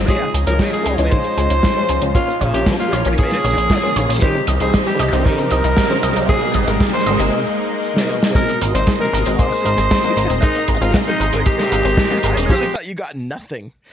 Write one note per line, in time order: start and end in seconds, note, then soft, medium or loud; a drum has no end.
0.08 4.18 F3 medium
0.08 0.18 F3 loud
0.08 0.23 G#3 medium
0.08 2.13 C#4 medium
0.08 0.23 D#4 medium
0.08 2.13 D#4 medium
0.08 0.23 F4 medium
0.08 0.32 G#4 loud
0.08 0.23 C#5 loud
0.08 kick loud
0.08 closed hi-hat medium
0.08 riser medium
0.21 0.31 G#3 medium
0.34 0.45 C#2 medium
0.34 0.40 G#4 loud
0.34 closed hi-hat medium
0.47 0.58 C#2 medium
0.47 0.96 G#3 medium
0.47 0.59 C#4 loud
0.47 0.96 D#4 medium
0.47 0.96 F4 medium
0.47 0.63 A#4 medium
0.47 0.96 C#5 medium
0.47 closed hi-hat medium
0.59 0.70 F3 medium
0.59 kick loud
0.59 snare loud
0.59 closed hi-hat medium
0.73 0.83 G#3 medium
0.73 0.97 G#4 medium
0.73 closed hi-hat medium
0.86 0.97 C#2 medium
0.86 0.92 G#4 loud
0.86 closed hi-hat medium
0.98 1.10 C#2 medium
0.98 1.34 G#3 medium
0.98 1.11 C#4 loud
0.98 1.34 D#4 medium
0.98 1.34 F4 medium
0.98 1.34 C#5 medium
0.98 closed hi-hat medium
1.11 1.21 F3 loud
1.11 2.05 C5 loud
1.11 kick loud
1.11 closed hi-hat medium
1.24 1.34 G#3 medium
1.24 closed hi-hat medium
1.37 1.48 C#2 medium
1.37 1.73 G#3 medium
1.37 1.73 C#4 medium
1.37 1.73 D#4 medium
1.37 1.73 F4 medium
1.37 1.43 G#4 loud
1.37 closed hi-hat medium
1.50 1.61 C#2 medium
1.50 1.63 C#4 loud
1.50 closed hi-hat medium
1.63 1.73 F3 loud
1.63 kick loud
1.63 snare loud
1.63 closed hi-hat medium
1.76 2.12 G#3 medium
1.76 1.86 G#3 medium
1.76 2.12 D#4 medium
1.76 2.12 F4 medium
1.76 2.12 C#5 medium
1.89 2.00 C#2 medium
1.89 1.95 G#4 loud
1.89 closed hi-hat medium
2.02 2.13 C#2 medium
2.02 2.14 C#4 loud
2.02 closed hi-hat medium
2.15 2.25 F3 loud
2.15 2.30 A#3 loud
2.15 4.20 A#3 medium
2.15 2.30 C#4 medium
2.15 4.20 C#4 medium
2.15 2.39 F4 loud
2.15 2.30 F4 medium
2.15 2.30 C#5 loud
2.15 kick loud
2.15 closed hi-hat medium
2.28 2.38 A#3 medium
2.41 2.52 A#1 medium
2.41 2.47 C#5 loud
2.41 kick medium
2.41 closed hi-hat medium
2.54 2.65 A#1 medium
2.54 3.03 A#3 medium
2.54 3.03 C#4 medium
2.54 2.66 C#4 loud
2.54 3.03 F4 medium
2.54 2.70 G4 medium
2.54 3.03 C#5 medium
2.54 closed hi-hat medium
2.66 2.77 F3 loud
2.66 kick loud
2.66 snare loud
2.66 closed hi-hat medium
2.80 2.90 A#3 medium
2.80 3.04 F4 medium
2.80 closed hi-hat soft
2.93 3.04 A#1 medium
2.93 2.99 C#5 loud
2.93 closed hi-hat medium
3.05 3.16 A#1 medium
3.05 3.41 A#3 medium
3.05 3.41 C#4 medium
3.05 3.18 C#4 loud
3.05 3.41 F4 medium
3.05 3.41 C#5 medium
3.05 closed hi-hat medium
3.18 3.28 F3 loud
3.18 4.12 G#4 loud
3.18 kick loud
3.18 closed hi-hat medium
3.31 3.41 A#3 medium
3.31 snare soft
3.31 closed hi-hat medium
3.44 3.55 A#1 medium
3.44 3.80 A#3 medium
3.44 3.80 C#4 medium
3.44 3.80 F4 medium
3.44 3.50 C#5 medium
3.44 3.80 C#5 medium
3.44 closed hi-hat medium
3.57 3.68 A#1 medium
3.57 3.70 C#4 loud
3.57 closed hi-hat medium
3.70 3.80 F3 loud
3.70 kick loud
3.70 snare loud
3.70 closed hi-hat medium
3.83 4.19 A#3 medium
3.83 3.93 A#3 medium
3.83 4.19 C#4 medium
3.83 4.19 F4 medium
3.83 4.19 C#5 loud
3.96 4.07 A#1 medium
3.96 4.02 C#5 loud
3.96 closed hi-hat medium
4.09 4.20 A#1 medium
4.09 4.21 C#4 loud
4.09 closed hi-hat medium
4.21 4.37 G3 loud
4.21 4.32 G3 loud
4.21 6.27 G3 medium
4.21 4.37 C4 medium
4.21 6.27 C4 medium
4.21 4.37 D#4 medium
4.21 6.27 D#4 medium
4.21 4.46 G4 loud
4.21 4.37 C5 loud
4.21 kick loud
4.21 closed hi-hat medium
4.35 4.45 C4 medium
4.47 4.59 C2 medium
4.47 4.54 D#5 loud
4.47 closed hi-hat loud
4.60 4.72 C2 medium
4.60 5.09 G3 medium
4.60 5.09 C4 medium
4.60 5.09 D#4 medium
4.60 4.73 D#4 loud
4.60 4.77 G#4 medium
4.60 5.09 C5 medium
4.60 closed hi-hat medium
4.74 4.84 G3 loud
4.74 kick loud
4.74 snare loud
4.74 closed hi-hat medium
4.87 4.96 C4 medium
4.87 5.11 G4 medium
4.87 closed hi-hat soft
4.99 5.10 C2 medium
4.99 5.05 D#5 loud
4.99 closed hi-hat medium
5.12 5.23 C2 medium
5.12 5.48 G3 medium
5.12 5.48 C4 medium
5.12 5.48 D#4 medium
5.12 5.25 D#4 loud
5.12 5.48 C5 medium
5.12 closed hi-hat medium
5.25 5.35 G3 loud
5.25 6.19 A#4 loud
5.25 kick loud
5.25 closed hi-hat medium
5.38 5.48 C4 medium
5.38 closed hi-hat medium
5.51 5.62 C2 medium
5.51 5.87 G3 medium
5.51 5.87 C4 medium
5.51 5.87 D#4 medium
5.51 5.87 C5 medium
5.51 5.57 D#5 medium
5.51 closed hi-hat medium
5.64 5.75 C2 medium
5.64 5.77 D#4 loud
5.64 closed hi-hat medium
5.77 5.87 G3 loud
5.77 kick loud
5.77 snare loud
5.77 closed hi-hat medium
5.90 6.26 G3 medium
5.90 6.00 C4 medium
5.90 6.26 C4 medium
5.90 6.26 D#4 medium
5.90 6.26 C5 loud
6.03 6.14 C2 medium
6.03 6.09 D#5 loud
6.03 closed hi-hat medium
6.16 6.27 C2 medium
6.16 6.28 D#4 loud
6.16 closed hi-hat medium
6.29 6.43 G#3 loud
6.29 8.34 G#3 medium
6.29 6.39 G#3 loud
6.29 6.43 A#3 medium
6.29 8.34 A#3 medium
6.29 8.34 D#4 medium
6.29 6.43 D#4 medium
6.29 6.53 G#4 loud
6.29 6.43 A#4 loud
6.29 kick loud
6.29 closed hi-hat medium
6.42 6.52 A#3 medium
6.54 6.66 G#1 medium
6.54 6.61 D#5 loud
6.54 kick medium
6.54 closed hi-hat medium
6.67 6.78 G#1 medium
6.67 7.16 G#3 medium
6.67 7.16 A#3 medium
6.67 6.80 D#4 loud
6.67 7.16 D#4 medium
6.67 7.16 A#4 medium
6.67 6.84 A#4 medium
6.67 closed hi-hat medium
6.80 6.90 G#3 loud
6.80 kick loud
6.80 snare loud
6.80 closed hi-hat medium
6.93 7.03 A#3 medium
6.93 7.18 C5 medium
6.93 closed hi-hat soft
7.06 7.17 G#1 medium
7.06 7.12 D#5 loud
7.06 closed hi-hat medium
7.19 7.30 G#1 medium
7.19 7.32 G#3 medium
7.19 7.32 A#3 medium
7.19 7.32 D#4 medium
7.19 7.32 D#4 loud
7.19 7.32 A#4 medium
7.19 closed hi-hat medium
7.97 snare medium
8.23 snare medium
8.35 8.50 G#3 loud
8.35 12.76 G#3 medium
8.35 8.46 G#3 loud
8.35 8.50 C4 medium
8.35 8.50 D#4 medium
8.35 8.60 A#4 loud
8.35 8.50 A#4 loud
8.35 12.46 D#5 medium
8.35 12.46 A#5 medium
8.35 12.76 C6 medium
8.35 kick loud
8.35 closed hi-hat medium
8.35 cabasa medium
8.49 8.59 A#3 medium
8.49 closed hi-hat medium
8.49 cabasa soft
8.61 8.73 G#1 medium
8.61 8.68 A#4 loud
8.61 closed hi-hat loud
8.74 8.85 G#1 medium
8.74 9.23 G#3 medium
8.74 9.23 C4 medium
8.74 8.87 C4 loud
8.74 9.23 D#4 medium
8.74 9.23 A#4 medium
8.74 8.91 C5 medium
8.74 closed hi-hat medium
8.74 cabasa medium
8.87 8.97 G#3 loud
8.87 kick loud
8.87 snare loud
8.87 closed hi-hat medium
8.87 cabasa medium
9.00 9.10 A#3 medium
9.00 9.25 A#4 medium
9.00 cabasa medium
9.13 9.24 G#1 loud
9.13 9.19 A#4 loud
9.13 closed hi-hat medium
9.26 9.37 G#1 medium
9.26 9.62 G#3 medium
9.26 9.39 C4 loud
9.26 9.62 C4 medium
9.26 9.62 D#4 medium
9.26 9.62 A#4 medium
9.26 closed hi-hat medium
9.26 cabasa medium
9.39 9.49 G#3 loud
9.39 10.32 C5 loud
9.39 kick loud
9.39 closed hi-hat medium
9.39 cabasa medium
9.52 9.62 A#3 medium
9.52 cabasa medium
9.65 9.76 G#1 medium
9.65 10.01 G#3 medium
9.65 10.01 C4 medium
9.65 10.01 D#4 medium
9.65 10.01 A#4 medium
9.65 9.71 A#4 loud
9.65 closed hi-hat medium
9.78 9.89 G#1 medium
9.78 9.90 C4 loud
9.78 closed hi-hat medium
9.78 cabasa medium
9.91 10.01 G#3 loud
9.91 kick loud
9.91 snare loud
9.91 closed hi-hat medium
9.91 cabasa medium
10.03 10.40 G#3 medium
10.03 10.14 A#3 medium
10.03 10.40 C4 medium
10.03 10.40 D#4 medium
10.03 10.40 A#4 loud
10.03 closed hi-hat medium
10.03 cabasa soft
10.17 10.28 G#1 loud
10.17 10.23 A#4 loud
10.17 closed hi-hat medium
10.30 10.41 D#1 medium
10.30 10.42 C4 loud
10.30 closed hi-hat medium
10.30 cabasa medium
10.42 10.57 G#3 loud
10.42 10.53 G#3 loud
10.42 10.57 C4 medium
10.42 10.67 D#4 loud
10.42 10.57 D#4 medium
10.42 10.57 A#4 loud
10.42 kick loud
10.42 closed hi-hat medium
10.42 cabasa medium
10.55 10.65 A#3 medium
10.55 closed hi-hat soft
10.55 cabasa soft
10.68 10.79 G#1 medium
10.68 10.74 A#4 loud
10.68 kick medium
10.68 closed hi-hat medium
10.81 10.92 G#1 medium
10.81 11.30 G#3 medium
10.81 10.94 C4 loud
10.81 11.30 C4 medium
10.81 11.30 D#4 medium
10.81 10.98 F4 medium
10.81 11.30 A#4 medium
10.81 closed hi-hat medium
10.81 cabasa medium
10.94 11.04 G#3 loud
10.94 kick loud
10.94 snare loud
10.94 closed hi-hat medium
10.94 cabasa medium
11.07 11.17 A#3 medium
11.07 11.32 D#4 medium
11.07 cabasa soft
11.20 11.31 G#1 medium
11.20 11.26 A#4 loud
11.20 closed hi-hat medium
11.33 11.44 G#1 medium
11.33 11.69 G#3 medium
11.33 11.45 C4 loud
11.33 11.69 C4 medium
11.33 11.69 D#4 medium
11.33 11.69 A#4 medium
11.33 closed hi-hat medium
11.33 cabasa medium
11.46 11.56 G#3 loud
11.46 12.39 G4 loud
11.46 kick loud
11.46 closed hi-hat medium
11.46 cabasa medium
11.59 11.69 A#3 medium
11.59 snare soft
11.59 closed hi-hat medium
11.59 cabasa soft
11.72 11.83 G#1 medium
11.72 12.08 G#3 medium
11.72 12.08 C4 medium
11.72 12.08 D#4 medium
11.72 12.08 A#4 medium
11.72 11.78 A#4 loud
11.72 closed hi-hat medium
11.85 11.96 G#1 medium
11.85 11.97 C4 loud
11.85 closed hi-hat medium
11.85 cabasa medium
11.97 12.08 G#3 loud
11.97 kick loud
11.97 snare loud
11.97 closed hi-hat medium
11.97 cabasa medium
12.11 12.46 G#3 medium
12.11 12.21 A#3 medium
12.11 12.46 C4 medium
12.11 12.46 D#4 medium
12.11 12.46 A#4 loud
12.11 closed hi-hat medium
12.11 cabasa soft
12.23 12.35 G#1 medium
12.23 12.30 A#4 loud
12.23 closed hi-hat medium
12.37 12.48 D#1 medium
12.37 12.49 C4 loud
12.37 closed hi-hat medium
12.37 cabasa medium
12.49 12.64 F3 loud
12.49 12.59 F3 loud
12.49 12.64 G#3 medium
12.49 12.64 C4 medium
12.49 12.64 G4 loud
12.49 12.74 G4 loud
12.49 12.76 F5 medium
12.49 12.76 G5 medium
12.49 kick loud
12.49 closed hi-hat medium
12.49 cabasa medium
12.62 12.72 G3 medium
12.62 closed hi-hat medium
12.62 cabasa soft